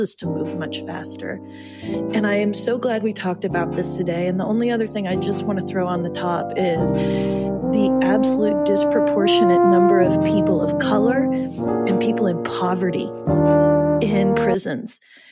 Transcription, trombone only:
6.76 6.80 F#3 soft
6.76 7.59 G3 medium
7.60 8.42 C4 medium
8.40 9.24 D4 medium
9.22 10.05 F4 medium
10.04 10.58 D#4 medium
10.57 10.84 D4 medium
10.82 11.46 C4 medium
11.64 12.95 A#3 medium
13.28 14.04 D4 loud
14.10 14.54 A#3 medium

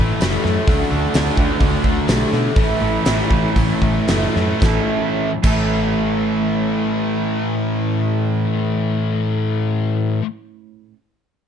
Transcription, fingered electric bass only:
0.00 0.12 A1 medium
0.22 0.36 F#1 medium
0.45 0.59 F#2 loud
0.68 0.82 D2 loud
0.92 1.06 D2 medium
1.15 1.29 D2 medium
1.37 1.52 D2 loud
1.60 1.75 D2 loud
1.84 1.99 D2 loud
2.09 2.23 B1 loud
2.33 2.48 B2 loud
2.56 2.72 A1 loud
2.82 2.97 A1 loud
3.06 3.21 A1 medium
3.30 3.46 A1 medium
3.56 3.72 A1 medium
3.81 3.98 A1 medium
4.09 4.25 F#1 medium
4.36 4.52 F#2 loud
4.62 4.78 A1 medium
5.44 10.16 A1 loud

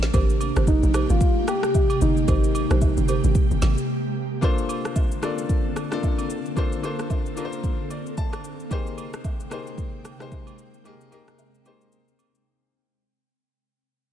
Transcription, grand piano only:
4.41 5.08 A#3 medium
4.41 5.08 D4 medium
4.41 5.08 F4 medium
4.41 5.09 A4 medium
4.41 5.09 C5 loud
5.22 5.76 A#3 medium
5.22 5.76 D4 medium
5.22 5.76 F4 medium
5.22 5.77 A4 medium
5.22 5.77 D5 medium
5.91 6.45 A#3 medium
5.91 6.45 D4 medium
5.91 6.46 F4 medium
5.91 6.46 A4 medium
5.91 6.46 D5 loud
6.55 6.78 A#3 medium
6.55 6.79 D4 medium
6.55 6.79 F4 medium
6.55 6.79 A4 medium
6.55 6.80 C5 loud
6.82 7.27 A#3 medium
6.82 7.28 D4 medium
6.82 7.28 F4 medium
6.82 7.28 A4 medium
6.82 7.29 C5 loud
7.36 8.23 A#3 medium
7.36 8.23 D4 medium
7.36 8.24 F4 medium
7.36 8.24 A4 medium
7.36 7.45 A#4 medium
7.45 8.28 C5 medium
7.91 8.16 D5 medium
8.18 8.67 A5 medium
8.70 9.36 A#3 medium
8.70 9.37 D#4 medium
8.70 9.37 G4 medium
8.70 9.37 G#4 medium
8.70 9.38 C5 loud
9.50 10.04 A#3 medium
9.50 10.05 D#4 medium
9.50 10.05 G4 medium
9.50 10.05 G#4 medium
9.50 10.06 C5 medium
10.19 10.73 A#3 medium
10.19 10.74 D#4 medium
10.19 10.74 G4 medium
10.19 10.74 G#4 medium
10.19 10.75 C5 loud
10.84 11.07 A#3 medium
10.84 11.07 D#4 medium
10.84 11.08 G4 medium
10.84 11.08 G#4 medium
10.84 11.08 A#4 loud
11.11 11.56 A#3 medium
11.11 11.56 D#4 medium
11.11 11.57 G4 medium
11.11 11.57 G#4 medium
11.11 11.57 A#4 loud
11.64 12.52 A#3 medium
11.64 12.52 D#4 medium
11.64 12.52 G4 medium
11.64 12.53 G#4 medium
11.64 12.53 C5 medium

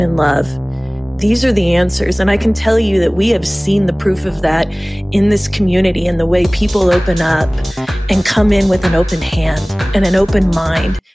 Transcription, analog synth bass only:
0.00 2.34 C2 medium
2.37 4.26 D2 medium
4.29 6.42 G1 medium
6.44 6.74 C2 loud
6.81 6.89 C2 medium
6.93 7.01 A#2 loud
7.29 7.37 C2 medium
7.40 7.70 C2 medium
7.77 7.85 C3 loud
8.12 8.21 F2 medium
8.36 8.66 C2 loud
8.73 8.81 C2 medium
8.84 8.93 A#2 loud
9.21 9.29 C2 medium
9.45 9.53 C2 medium
9.56 9.65 G2 medium
9.69 9.82 G2 loud
9.80 9.89 C3 medium
10.17 10.25 D1 medium
10.29 10.58 D2 loud
10.65 10.73 D2 medium
10.77 10.85 C2 loud

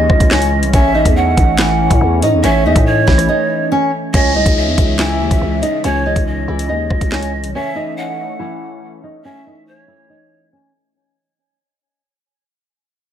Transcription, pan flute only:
0.00 0.70 D#5 medium
0.74 1.14 E5 loud
1.16 2.17 F#5 loud
2.44 2.84 E5 loud
2.86 3.67 C#5 loud
4.14 4.54 D#5 loud
4.57 5.80 E5 loud
5.84 6.24 C#5 loud
6.27 7.50 D#5 medium
7.54 7.94 E5 loud
7.97 8.93 F#5 medium
9.24 9.64 E5 loud
9.67 10.48 C#5 loud

